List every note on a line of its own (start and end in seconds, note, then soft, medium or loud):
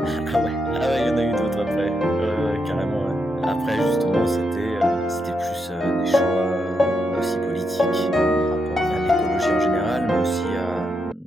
0.00 1.99 D#2 medium
0.00 0.65 G4 medium
0.00 0.38 D#5 medium
0.34 1.01 D#3 medium
0.34 0.69 F5 medium
0.67 1.99 A#2 soft
0.67 0.99 A#4 medium
0.99 1.68 D#3 medium
0.99 1.35 D5 medium
1.33 2.01 G3 medium
1.33 1.69 C5 medium
1.67 2.03 D#3 medium
1.67 2.03 D5 medium
2.01 4.09 F2 medium
2.01 3.39 A4 medium
2.01 3.38 C5 medium
2.37 3.07 D3 medium
2.72 4.09 C3 soft
3.08 3.77 D3 medium
3.43 4.11 C4 soft
3.43 3.76 A5 medium
3.78 4.13 D3 medium
3.78 4.12 A#3 medium
3.78 4.11 A#4 medium
3.78 4.11 D5 medium
4.13 6.12 F2 medium
4.13 4.80 C4 medium
4.13 4.80 F4 medium
4.13 4.80 A4 soft
4.13 4.79 C5 medium
4.81 5.48 F3 soft
4.81 5.48 A3 soft
4.81 5.48 C4 soft
4.81 5.80 F4 medium
4.81 5.80 A4 medium
4.81 5.78 F5 medium
5.80 6.15 F3 soft
5.80 6.16 A3 soft
5.80 6.16 C4 medium
5.80 6.14 D#4 medium
5.80 6.16 D#5 medium
6.14 8.11 F#2 medium
6.14 6.79 C#4 medium
6.14 6.79 F4 medium
6.14 6.79 A#4 medium
6.14 6.77 C#5 medium
6.80 7.47 F3 soft
6.80 7.47 F#3 soft
6.80 7.15 A#3 soft
6.80 7.14 C#4 medium
6.80 7.12 C#5 medium
7.13 7.79 A#3 medium
7.13 7.79 F4 medium
7.13 7.83 A#4 medium
7.80 8.14 F3 soft
7.80 8.14 F#3 soft
7.80 8.14 A#3 medium
7.80 8.13 C#4 medium
7.80 8.15 C#5 medium
8.13 10.07 D#2 medium
8.13 8.76 D#4 medium
8.13 8.76 F#4 medium
8.13 8.76 A#4 medium
8.13 8.75 D#5 loud
8.76 9.42 D#3 soft
8.76 9.42 F#3 soft
8.76 9.43 D#4 soft
8.76 9.10 F#4 medium
8.76 9.12 F#5 medium
9.09 9.44 F5 loud
9.13 9.43 F4 medium
9.42 9.76 D#4 medium
9.42 10.08 F#4 medium
9.42 10.12 D#5 loud
9.77 10.10 D#3 soft
9.77 10.10 F#3 soft
9.77 10.10 D#4 medium
10.09 11.12 F2 medium
10.09 10.43 C4 medium
10.09 10.43 F4 medium
10.09 10.43 A4 medium
10.09 10.41 C5 medium
10.43 10.77 A#3 soft
10.43 10.75 A#4 medium
10.76 11.12 F3 soft
10.76 11.12 A3 soft
10.76 11.12 C4 soft
10.76 11.12 A4 medium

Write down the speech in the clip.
Ah ouais. Ah ouais il y en a eu d'autres après. Ouais ouais carrément ouais. Après justement c'était c'était plus des choix aussi politiques mon rapport à l'écologie en général mais aussi à